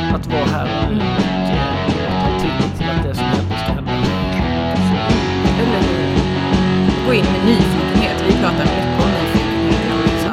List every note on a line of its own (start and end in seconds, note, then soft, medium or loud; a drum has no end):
0.10 0.25 F#1 medium
0.10 0.24 F#2 medium
0.10 kick loud
0.10 floor tom medium
0.26 0.43 B1 medium
0.26 floor tom medium
0.30 0.46 B2 loud
0.44 0.61 F#1 medium
0.44 0.61 F#2 medium
0.44 snare loud
0.44 floor tom medium
0.62 0.79 A1 medium
0.62 0.82 A2 medium
0.62 floor tom medium
0.82 0.98 F#1 medium
0.82 0.97 F#2 medium
0.82 kick loud
0.82 floor tom medium
0.99 1.16 B1 medium
0.99 1.17 B2 loud
0.99 floor tom medium
1.17 1.50 F#1 loud
1.17 1.53 F#2 loud
1.17 snare loud
1.17 floor tom medium
1.36 floor tom medium
1.53 1.68 C#2 medium
1.53 1.70 C#3 loud
1.53 kick loud
1.53 floor tom medium
1.69 1.86 F#1 medium
1.69 1.89 F#2 loud
1.69 floor tom medium
1.87 2.05 E1 medium
1.87 2.07 E2 loud
1.87 snare loud
1.87 floor tom medium
2.07 2.24 F#1 medium
2.07 2.23 F#2 loud
2.07 floor tom medium
2.24 2.42 F#1 medium
2.24 2.42 F#2 loud
2.24 kick loud
2.24 floor tom medium
2.42 2.59 C2 medium
2.42 2.60 C3 loud
2.42 floor tom medium
2.59 2.77 F#1 medium
2.59 2.76 F#2 medium
2.59 snare loud
2.59 floor tom medium
2.78 2.95 E2 medium
2.78 2.97 E3 medium
2.78 floor tom medium
2.96 3.13 F#1 medium
2.96 3.12 F#2 medium
2.96 kick loud
2.96 floor tom medium
3.14 3.29 B1 medium
3.14 3.33 B2 loud
3.14 floor tom medium
3.30 3.48 F#1 medium
3.30 snare loud
3.30 floor tom medium
3.34 3.48 F#2 medium
3.50 3.67 A1 medium
3.50 3.67 A2 loud
3.50 floor tom medium
3.68 3.85 F#1 medium
3.68 3.83 F#2 medium
3.68 kick loud
3.68 floor tom medium
3.86 4.03 B1 loud
3.86 4.04 B2 loud
3.86 floor tom medium
4.03 4.38 F#1 loud
4.03 4.39 F#2 loud
4.03 snare loud
4.03 floor tom medium
4.22 kick medium
4.22 floor tom medium
4.39 4.72 E1 medium
4.39 4.74 E2 loud
4.39 kick loud
4.39 floor tom medium
4.57 floor tom medium
4.74 4.92 F#1 loud
4.74 4.92 F#2 loud
4.74 snare medium
4.91 5.10 A1 medium
4.91 5.10 A2 loud
4.91 floor tom medium
5.09 5.24 F#1 medium
5.09 5.44 F#2 loud
5.09 5.45 C#3 loud
5.09 5.46 F#3 loud
5.09 kick loud
5.09 snare loud
5.09 crash loud
5.27 5.41 F#1 loud
5.45 5.74 C#2 loud
5.45 5.64 F#2 loud
5.45 5.64 C#3 medium
5.45 5.65 F#3 loud
5.45 kick loud
5.45 snare loud
5.45 open hi-hat medium
5.64 5.81 F#2 medium
5.64 5.81 C#3 medium
5.64 5.82 F#3 loud
5.81 5.96 F#1 medium
5.81 6.16 F#2 loud
5.81 6.18 C#3 loud
5.81 6.19 F#3 loud
5.81 kick loud
5.81 snare loud
5.81 open hi-hat medium
6.01 6.14 F#1 medium
6.16 6.44 F#2 medium
6.16 6.33 F#2 medium
6.16 6.34 C#3 medium
6.16 6.35 F#3 loud
6.16 kick loud
6.16 snare loud
6.16 open hi-hat medium
6.35 6.49 F#2 medium
6.35 6.50 C#3 loud
6.35 6.52 F#3 medium
6.51 6.67 F#1 medium
6.51 6.85 F#2 loud
6.51 6.87 C#3 loud
6.51 6.88 F#3 loud
6.51 kick loud
6.51 snare loud
6.51 open hi-hat medium
6.71 6.84 F#1 medium
6.87 7.16 C#2 medium
6.87 7.03 F#2 loud
6.87 7.04 C#3 loud
6.87 7.05 F#3 loud
6.87 kick loud
6.87 snare loud
6.87 open hi-hat medium
7.04 7.22 F#2 medium
7.04 7.23 C#3 medium
7.04 7.24 F#3 medium
7.23 7.37 F#1 loud
7.23 7.59 F#2 loud
7.23 7.60 C#3 loud
7.23 7.61 F#3 loud
7.23 kick loud
7.23 snare loud
7.23 open hi-hat medium
7.40 7.54 F#1 medium
7.59 7.86 D#2 medium
7.59 7.75 F#2 medium
7.59 7.76 C#3 medium
7.59 7.78 F#3 loud
7.59 kick loud
7.59 snare loud
7.59 open hi-hat medium
7.76 7.93 F#2 medium
7.76 7.94 C#3 loud
7.76 7.94 F#3 loud
7.94 8.08 E1 medium
7.94 8.29 E2 loud
7.94 8.29 B2 loud
7.94 8.31 E3 loud
7.94 kick loud
7.94 snare loud
7.94 open hi-hat medium
8.14 8.26 E1 medium
8.29 8.57 B1 loud
8.29 8.47 E2 loud
8.29 8.47 B2 loud
8.29 8.48 E3 loud
8.29 kick loud
8.29 snare loud
8.29 open hi-hat medium
8.47 8.64 E2 medium
8.47 8.65 B2 medium
8.47 8.66 E3 medium
8.65 8.79 E1 medium
8.65 8.99 E2 loud
8.65 9.01 B2 loud
8.65 9.02 E3 loud
8.65 kick loud
8.65 snare loud
8.65 open hi-hat medium
8.84 8.97 E1 medium
8.99 9.17 E2 medium
8.99 9.14 E2 loud
8.99 9.17 B2 loud
8.99 kick loud
8.99 snare loud
8.99 open hi-hat medium
9.03 9.18 E3 loud
9.18 9.33 E1 medium
9.18 9.34 A2 loud
9.18 9.35 E3 loud
9.18 9.37 A3 medium
9.34 9.50 E1 loud
9.34 9.69 A2 loud
9.34 9.70 E3 loud
9.34 9.72 A3 loud
9.34 kick loud
9.34 snare loud
9.34 open hi-hat medium
9.55 9.68 E1 medium
9.70 9.98 B1 loud
9.70 9.86 A2 medium
9.70 9.87 E3 loud
9.70 9.89 A3 loud
9.70 kick loud
9.70 snare loud
9.70 open hi-hat medium
9.87 10.05 A2 medium
9.87 10.06 E3 medium
9.87 10.07 A3 medium
10.06 10.20 E1 medium
10.06 10.31 A2 loud
10.06 10.31 E3 loud
10.06 10.31 A3 loud
10.06 kick loud
10.06 snare loud
10.06 open hi-hat medium
10.25 10.31 E1 medium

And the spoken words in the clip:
Att vara här och nu mm. och eh, låta ha tillit till att det som händer ska hända. Så, mm. Mm. Eller hur? Mm. Gå in med nyfikenhet. Vi pratar mycket om nyfikenhet, jag och Jossan.